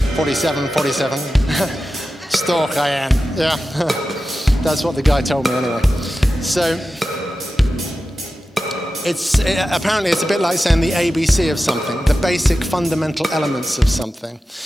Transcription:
0.38 closed hi-hat soft
0.77 cross-stick medium
0.77 closed hi-hat medium
0.98 cross-stick soft
1.16 closed hi-hat soft
1.35 kick medium
1.55 closed hi-hat medium
1.94 closed hi-hat medium
2.33 cross-stick medium
2.33 closed hi-hat medium
2.72 closed hi-hat medium
3.11 kick medium
3.11 closed hi-hat medium
3.50 closed hi-hat soft
3.89 cross-stick medium
3.89 closed hi-hat medium
4.10 cross-stick soft
4.29 closed hi-hat medium
4.47 kick medium
4.67 closed hi-hat medium
5.06 kick medium
5.06 closed hi-hat medium
5.45 cross-stick medium
5.45 closed hi-hat medium
5.84 kick medium
5.84 closed hi-hat medium
6.23 kick medium
6.23 closed hi-hat medium
6.62 closed hi-hat soft
7.01 cross-stick medium
7.01 closed hi-hat medium
7.40 closed hi-hat medium
7.59 kick medium
7.79 closed hi-hat medium
8.18 closed hi-hat medium
8.56 cross-stick medium
8.56 closed hi-hat medium
8.95 closed hi-hat medium
9.34 kick medium
9.34 closed hi-hat medium
9.73 closed hi-hat soft
10.12 cross-stick medium
10.12 closed hi-hat medium
10.51 closed hi-hat medium
10.70 kick medium
10.90 closed hi-hat medium
11.29 kick medium
11.29 closed hi-hat medium
11.68 cross-stick medium
11.68 closed hi-hat medium
12.07 kick medium
12.07 closed hi-hat medium
12.46 kick medium
12.46 closed hi-hat medium
12.85 closed hi-hat soft
13.24 cross-stick medium
13.24 closed hi-hat medium
13.44 cross-stick soft
13.63 closed hi-hat medium
13.82 kick medium

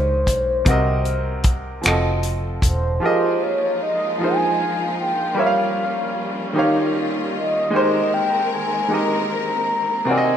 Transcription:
0.00 0.28 C#2 medium
0.00 0.68 G#3 medium
0.00 0.68 D#4 medium
0.00 0.68 G4 medium
0.00 0.68 A#4 medium
0.00 0.68 C5 medium
0.00 2.20 C5 loud
0.00 0.68 C#5 medium
0.00 0.62 D#5 medium
0.27 0.63 B1 medium
0.27 kick medium
0.27 closed hi-hat medium
0.65 1.80 C2 medium
0.65 1.74 C3 medium
0.65 1.74 C4 medium
0.65 1.75 F#4 medium
0.65 kick loud
0.65 closed hi-hat medium
0.69 1.76 A#4 medium
0.69 1.76 D#5 medium
1.05 closed hi-hat soft
1.44 kick medium
1.44 closed hi-hat medium
1.82 2.91 F3 medium
1.82 2.92 C4 medium
1.82 2.92 F#4 medium
1.82 closed hi-hat medium
1.86 2.59 F1 loud
1.86 2.93 A4 medium
1.86 2.94 D#5 medium
1.86 finger snap loud
2.23 closed hi-hat medium
2.62 2.98 E1 medium
2.62 3.00 C5 medium
2.62 kick medium
2.62 closed hi-hat medium
3.00 4.09 F3 medium
3.00 6.51 F3 medium
3.00 5.34 G#3 medium
3.00 10.37 A#3 medium
3.00 5.34 D#4 medium
3.00 4.10 F4 medium
3.00 6.51 F4 medium
3.00 4.10 G4 medium
3.00 4.11 G#4 medium
3.00 3.45 C5 medium
3.04 4.11 A#4 medium
3.04 4.12 D#5 medium
3.43 3.81 C#5 loud
3.82 4.18 D#5 loud
4.18 5.27 F3 medium
4.18 5.28 D#4 medium
4.18 5.27 F4 medium
4.18 5.28 G#4 medium
4.18 4.95 G#5 loud
4.23 5.29 A#4 medium
4.23 5.30 C5 medium
5.00 5.40 G5 loud
5.35 6.44 G3 medium
5.35 7.70 G3 medium
5.35 7.70 C#4 medium
5.35 6.44 G4 medium
5.35 6.45 A#4 medium
5.39 6.46 C#5 medium
5.39 5.45 E5 medium
5.39 6.95 F5 loud
5.47 6.50 F5 medium
6.53 7.62 D#3 medium
6.53 10.04 D#3 medium
6.53 7.63 D#4 medium
6.53 7.71 F4 medium
6.53 7.63 G4 medium
6.57 7.64 C#5 medium
6.57 7.65 F5 medium
7.36 8.15 D#5 loud
7.70 8.79 G#3 medium
7.70 10.05 G#3 medium
7.70 10.37 C4 medium
7.70 8.80 D#4 medium
7.70 8.81 G4 medium
7.70 10.05 A#4 medium
7.75 8.82 A#4 medium
7.75 8.82 C5 medium
8.14 8.55 G5 loud
8.54 8.95 G#5 loud
8.88 9.97 G#3 medium
8.88 9.98 D#4 medium
8.88 9.98 G4 medium
8.88 9.99 A#4 medium
8.93 10.00 D#5 medium
8.93 10.12 A#5 loud
10.05 10.37 C3 medium
10.05 10.37 D#3 medium
10.05 10.37 C4 medium
10.05 10.37 F#4 medium
10.10 10.37 A#4 medium
10.10 10.16 D5 medium
10.10 10.37 G#5 loud
10.18 10.37 D#5 medium

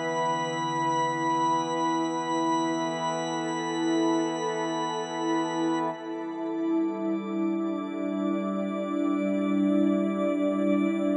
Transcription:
0.00 1.20 D3 medium
0.00 5.90 E3 medium
0.00 5.90 B3 medium
0.00 11.17 E4 medium
0.00 2.34 B4 medium
0.00 5.83 B5 medium
2.28 7.38 A4 medium
5.81 11.17 G3 medium
5.81 11.17 D6 medium
6.09 11.17 D4 medium
6.37 11.17 D5 medium

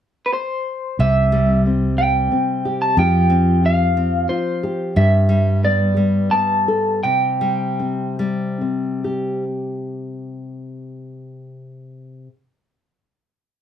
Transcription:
0.26 0.33 B4 soft
0.33 1.00 C5 medium
0.99 2.28 C2 medium
0.99 2.98 C3 medium
0.99 1.62 E5 medium
1.32 1.98 G3 medium
1.66 2.30 C4 medium
1.98 2.97 G3 soft
1.98 2.81 G5 medium
2.32 2.94 C4 medium
2.65 2.99 G4 medium
2.82 2.97 A5 medium
2.97 4.26 F2 medium
2.97 4.96 F3 medium
2.97 3.29 C4 medium
2.97 3.62 F4 medium
2.97 4.63 G4 medium
2.97 3.65 G5 medium
3.30 3.96 C4 medium
3.63 4.29 F4 medium
3.63 4.27 F5 medium
3.97 4.92 C4 medium
4.29 4.92 F4 soft
4.29 4.96 C5 medium
4.63 6.68 G4 medium
4.96 6.28 G2 medium
4.96 7.03 G2 medium
4.96 5.59 E5 medium
5.29 5.96 G3 medium
5.64 6.31 B3 medium
5.64 6.34 D5 medium
5.97 7.41 G3 medium
6.31 6.99 B3 medium
6.31 7.03 A5 medium
6.68 6.99 A4 medium
7.03 12.27 C3 medium
7.03 8.99 G5 medium
7.41 8.18 G3 medium
7.79 8.60 C4 medium
8.19 9.43 G3 medium
8.61 9.43 C4 soft
9.04 12.27 G4 medium

